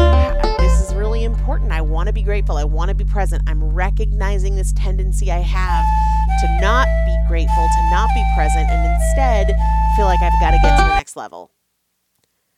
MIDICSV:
0, 0, Header, 1, 4, 480
1, 0, Start_track
1, 0, Tempo, 600000
1, 708, Time_signature, 4, 2, 24, 8
1, 8794, End_track
2, 0, Start_track
2, 0, Title_t, "Flute"
2, 0, Program_c, 0, 73
2, 0, Note_on_c, 0, 74, 88
2, 440, Note_off_c, 0, 74, 0
2, 4542, Note_on_c, 0, 81, 88
2, 4993, Note_off_c, 0, 81, 0
2, 5028, Note_on_c, 0, 79, 80
2, 5271, Note_on_c, 0, 76, 71
2, 5283, Note_off_c, 0, 79, 0
2, 5749, Note_off_c, 0, 76, 0
2, 5988, Note_on_c, 0, 81, 101
2, 6476, Note_on_c, 0, 79, 93
2, 6488, Note_off_c, 0, 81, 0
2, 6947, Note_on_c, 0, 77, 78
2, 6959, Note_off_c, 0, 79, 0
2, 7187, Note_off_c, 0, 77, 0
2, 7195, Note_on_c, 0, 76, 73
2, 7640, Note_off_c, 0, 76, 0
2, 7670, Note_on_c, 0, 81, 95
2, 8388, Note_on_c, 0, 79, 109
2, 8400, Note_off_c, 0, 81, 0
2, 8794, Note_off_c, 0, 79, 0
2, 8794, End_track
3, 0, Start_track
3, 0, Title_t, "Five-string banjo"
3, 0, Program_c, 1, 105
3, 0, Note_on_c, 1, 65, 104
3, 95, Note_off_c, 1, 65, 0
3, 102, Note_on_c, 1, 60, 73
3, 213, Note_off_c, 1, 60, 0
3, 348, Note_on_c, 1, 69, 96
3, 456, Note_off_c, 1, 69, 0
3, 469, Note_on_c, 1, 72, 69
3, 583, Note_off_c, 1, 72, 0
3, 8511, Note_on_c, 1, 62, 78
3, 8617, Note_off_c, 1, 62, 0
3, 8627, Note_on_c, 1, 67, 94
3, 8794, Note_off_c, 1, 67, 0
3, 8794, End_track
4, 0, Start_track
4, 0, Title_t, "Sub bass"
4, 0, Program_c, 2, 38
4, 0, Note_on_c, 2, 38, 96
4, 178, Note_off_c, 2, 38, 0
4, 229, Note_on_c, 2, 26, 86
4, 405, Note_off_c, 2, 26, 0
4, 466, Note_on_c, 2, 33, 94
4, 644, Note_off_c, 2, 33, 0
4, 705, Note_on_c, 2, 31, 79
4, 4523, Note_off_c, 2, 31, 0
4, 4548, Note_on_c, 2, 33, 75
4, 8364, Note_off_c, 2, 33, 0
4, 8388, Note_on_c, 2, 31, 99
4, 8697, Note_off_c, 2, 31, 0
4, 8748, Note_on_c, 2, 26, 80
4, 8794, Note_off_c, 2, 26, 0
4, 8794, End_track
0, 0, End_of_file